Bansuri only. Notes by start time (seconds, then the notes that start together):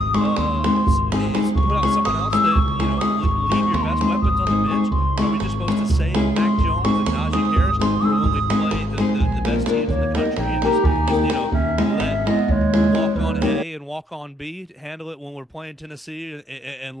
Already playing: D#6
0.14 C6 C#6
0.25 C#6
0.37 C6
1.56 C#6
2.05 D#6
2.32 E6
2.52 C#6
2.99 D#6
3.21 C#6
3.72 C6
3.83 A5
3.88 C6
4.21 D#6
4.67 C#6
4.91 C6
5.19 C#6
6.36 C6
6.84 C#6
7.32 D#6
7.81 C6
8.01 D#6 E6
8.12 D#6
9.20 G#5
9.89 C#5
10.16 D#5
10.38 G5
10.65 A#5
10.86 G#5
11.10 G5
11.31 G5
11.53 E5
11.79 D#5
11.83 E5
11.90 D#5
12.00 E5
12.28 D#5
12.51 C#5
13.16 B4
13.42 C#5